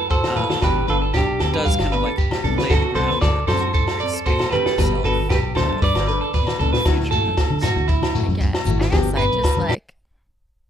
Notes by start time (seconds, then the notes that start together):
Already playing: F#2 B4
0.10 F#4 A4 C5, kick, shekere
0.24 snare, high conga, low agogo
0.36 A3 E4 B4, high conga, low conga, shekere
0.50 A4, snare, high conga
0.61 G1 F3 B3 D4 G4 B4, kick, snare, low agogo, shekere
0.88 G1 B3 D4 F4 A4 B4, high conga, shekere
1.02 A4
1.14 B1 D4 G4, kick, snare, low agogo, shekere
1.40 D2 B3 D4 A4, snare, low conga, low agogo, shekere
1.54 G2 B4
1.65 G2 F5, kick, snare, shekere
1.79 G1, snare, low agogo
1.92 B3 D4 B4, shekere
2.06 A4
2.18 G4, kick, shekere
2.31 snare, high conga, low agogo
2.44 C2 B3 D4 A4, high conga, low conga, shekere
2.58 B4, snare, high conga
2.70 D2 F#3 C4 D4 F#4 A4, kick, snare, low agogo, shekere
2.95 C2 D4 A4 C5, high conga, shekere
2.99 C4
3.08 B4, snare, high conga
3.21 D2 A4 D5, muted clean electric guitar stroke, kick, snare, low agogo, shekere
3.47 F#2 C4 D4 A4 C5, snare, low conga, low agogo, shekere
3.61 F#4
3.74 A4, kick, shekere
3.88 snare, low agogo
4.00 C4 A4 D5, shekere
4.13 A4
4.26 F#4 A4 C5, kick, shekere
4.39 snare, high conga, low agogo
4.51 C4 D4 G4 A4 B4, high conga, low conga, shekere
4.66 A4, snare, high conga
4.78 G1 G3 B3 A4 B4, muted nylon-string guitar stroke, kick, snare, low agogo, shekere
5.04 G1 B3 D4 F#4 A4 B4, high conga, shekere
5.17 high conga
5.29 B1 G4 B4, kick, snare, low agogo, shekere
5.55 D2 B3 D4 A4 C5, snare, low conga, low agogo, shekere
5.69 G2 A4
5.82 G2 B4 D5, kick, snare, shekere
5.95 G1, snare, low agogo
6.07 D4 A4 B4, shekere
6.21 A4
6.34 B4, kick, snare, high conga, shekere
6.47 snare, high conga, low agogo
6.59 C#2 B3 D4 A4, low conga, shekere
6.73 B4, snare, low conga
6.85 D2 F#3 A3 E4 F#4, kick, snare, low agogo, shekere
7.00 snare
7.11 E4 F#4 A4, shekere
7.15 A3
7.25 F#2
7.37 kick, snare, low agogo, shekere
7.50 D3, high conga
7.62 A3 E4 F#4, snare, low conga, low agogo, shekere
7.76 D2, high conga, shekere
7.88 E4, kick, shekere
8.02 snare, high conga, low agogo
8.14 A3 E4 F#4, low conga, shekere
8.28 F#2, shekere
8.41 kick, shekere
8.54 snare, low agogo
8.65 G#1 A3 E4 F#4, low conga, shekere
8.81 snare
8.91 G1 F3 B3 D4 G4, kick, snare, low agogo, shekere
9.17 B3 D4 B4, shekere
9.31 B1
9.44 kick, snare, low agogo, shekere
9.57 G2, high conga
9.69 B3 D4 G4, snare, low conga, low agogo